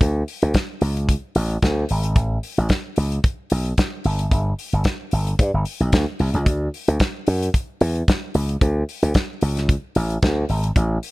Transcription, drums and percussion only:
0.01 kick loud
0.01 closed hi-hat medium
0.28 open hi-hat medium
0.42 closed hi-hat soft
0.54 kick loud
0.54 snare loud
0.54 closed hi-hat medium
0.81 open hi-hat medium
0.97 closed hi-hat medium
1.09 kick loud
1.09 closed hi-hat medium
1.35 open hi-hat medium
1.50 closed hi-hat soft
1.62 kick loud
1.62 snare loud
1.62 closed hi-hat medium
1.89 open hi-hat medium
2.03 closed hi-hat medium
2.16 kick loud
2.16 closed hi-hat medium
2.43 open hi-hat medium
2.57 closed hi-hat soft
2.69 kick medium
2.69 snare medium
2.69 closed hi-hat medium
2.96 open hi-hat medium
3.12 closed hi-hat medium
3.24 kick loud
3.24 closed hi-hat medium
3.50 open hi-hat medium
3.65 closed hi-hat soft
3.78 kick loud
3.78 snare loud
3.78 closed hi-hat medium
4.04 open hi-hat medium
4.19 closed hi-hat medium
4.31 kick loud
4.31 closed hi-hat medium
4.59 open hi-hat medium
4.73 closed hi-hat soft
4.84 kick loud
4.84 snare loud
4.84 closed hi-hat medium
5.11 open hi-hat medium
5.27 closed hi-hat soft
5.39 kick loud
5.39 closed hi-hat medium
5.65 open hi-hat medium
5.80 closed hi-hat soft
5.92 kick loud
5.92 snare loud
5.92 closed hi-hat medium
6.19 open hi-hat medium
6.34 closed hi-hat medium
6.46 kick loud
6.46 closed hi-hat medium
6.74 open hi-hat medium
6.88 closed hi-hat soft
7.00 kick loud
7.00 snare loud
7.00 closed hi-hat medium
7.26 open hi-hat medium
7.42 closed hi-hat medium
7.54 kick loud
7.54 closed hi-hat medium
7.81 open hi-hat medium
7.96 closed hi-hat soft
8.08 kick loud
8.08 snare loud
8.08 closed hi-hat medium
8.34 open hi-hat medium
8.49 closed hi-hat medium
8.61 kick loud
8.61 closed hi-hat medium
8.89 open hi-hat medium
9.03 closed hi-hat medium
9.14 kick loud
9.14 snare loud
9.14 closed hi-hat medium
9.41 open hi-hat medium
9.57 snare soft
9.57 closed hi-hat medium
9.69 kick loud
9.69 closed hi-hat medium
9.95 open hi-hat medium
10.10 closed hi-hat soft
10.22 kick loud
10.22 snare loud
10.22 closed hi-hat medium
10.49 open hi-hat medium
10.64 closed hi-hat medium
10.76 kick loud
10.76 closed hi-hat medium
11.03 open hi-hat medium

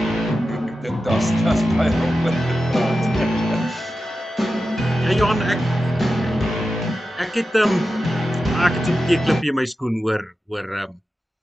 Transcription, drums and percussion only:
0.28 high tom medium
0.49 high tom medium
0.89 mid tom medium
1.10 mid tom medium
1.51 kick loud
1.71 floor tom loud
1.92 kick loud
1.92 crash medium
2.32 crash medium
2.73 snare loud
2.73 crash medium
3.14 kick loud
3.14 crash medium
3.55 crash medium
3.96 crash medium
4.37 snare loud
4.37 crash medium
4.78 crash medium
4.99 snare soft
5.18 kick loud
5.18 crash medium
5.59 snare soft
5.59 crash medium
5.99 snare loud
5.99 crash medium
6.40 kick loud
6.40 crash medium
6.82 crash medium
7.23 crash medium
7.63 snare loud
7.63 crash medium
8.04 crash medium
8.45 kick loud
8.45 crash medium
8.86 snare soft
8.86 crash medium
9.27 snare loud
9.27 crash medium

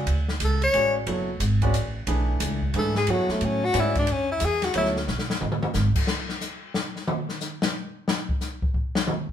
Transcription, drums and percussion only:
0.07 ride medium
0.29 snare medium
0.40 hi-hat pedal medium
0.40 ride medium
0.62 ride medium
0.74 ride medium
1.07 ride medium
1.40 hi-hat pedal medium
1.40 ride medium
1.62 kick medium
1.62 ride soft
1.74 hi-hat pedal medium
1.74 ride medium
2.07 ride medium
2.40 hi-hat pedal medium
2.40 ride medium
2.62 kick soft
2.74 ride medium
2.95 snare medium
3.07 ride medium
3.29 snare soft
3.41 ride medium
3.74 hi-hat pedal medium
3.74 ride medium
3.95 kick medium
3.95 ride medium
4.07 ride medium
4.40 hi-hat pedal medium
4.40 ride medium
4.62 snare medium
4.62 ride soft
4.74 ride medium
4.85 snare soft
4.96 snare soft
5.08 snare medium
5.19 snare medium
5.30 snare medium
5.41 mid tom medium
5.52 mid tom medium
5.63 mid tom loud
5.74 snare medium
5.74 hi-hat pedal medium
5.95 kick medium
5.95 crash medium
6.07 snare medium
6.29 snare soft
6.41 snare soft
6.41 hi-hat pedal medium
6.74 snare medium
6.96 snare soft
7.08 mid tom loud
7.29 snare soft
7.41 snare soft
7.41 hi-hat pedal medium
7.62 snare loud
8.08 snare loud
8.29 kick medium
8.41 snare soft
8.41 hi-hat pedal medium
8.62 kick medium
8.74 kick medium
8.95 snare medium
9.07 mid tom loud
9.29 kick medium

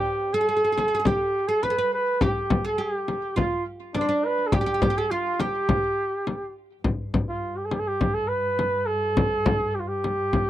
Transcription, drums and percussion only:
0.78 frame drum medium
1.05 frame drum medium
1.63 frame drum medium
2.21 frame drum medium
2.50 frame drum medium
3.08 frame drum medium
3.37 frame drum medium
3.95 frame drum medium
4.52 frame drum medium
4.82 frame drum medium
5.40 frame drum medium
5.69 frame drum medium
6.27 frame drum medium
6.84 frame drum medium
7.14 frame drum medium
7.71 frame drum medium
8.01 frame drum medium
8.59 frame drum medium
9.17 frame drum medium
9.46 frame drum loud
10.04 frame drum medium
10.33 frame drum medium

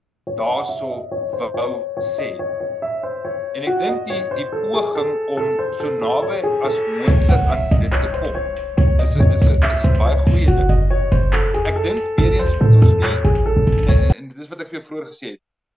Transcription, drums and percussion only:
7.08 closed hi-hat medium
7.08 crash medium
7.29 closed hi-hat medium
7.71 closed hi-hat medium
7.93 clap loud
7.93 closed hi-hat medium
8.14 closed hi-hat medium
8.25 closed hi-hat medium
8.57 closed hi-hat medium
8.78 closed hi-hat medium
8.99 closed hi-hat medium
9.42 closed hi-hat medium
9.63 clap loud
9.63 closed hi-hat medium
9.84 closed hi-hat medium
9.95 closed hi-hat medium
10.27 open hi-hat medium
10.48 closed hi-hat medium
10.69 closed hi-hat medium
11.12 closed hi-hat medium
11.33 clap loud
11.33 closed hi-hat medium
11.54 closed hi-hat medium
11.65 closed hi-hat medium
11.97 closed hi-hat medium
12.18 closed hi-hat medium
12.40 closed hi-hat medium
12.47 closed hi-hat medium
12.54 closed hi-hat soft
12.82 closed hi-hat medium
13.03 clap loud
13.03 closed hi-hat medium
13.25 closed hi-hat medium
13.35 closed hi-hat medium
13.67 closed hi-hat medium
13.72 closed hi-hat medium
13.78 closed hi-hat medium
13.83 closed hi-hat medium
13.88 closed hi-hat medium

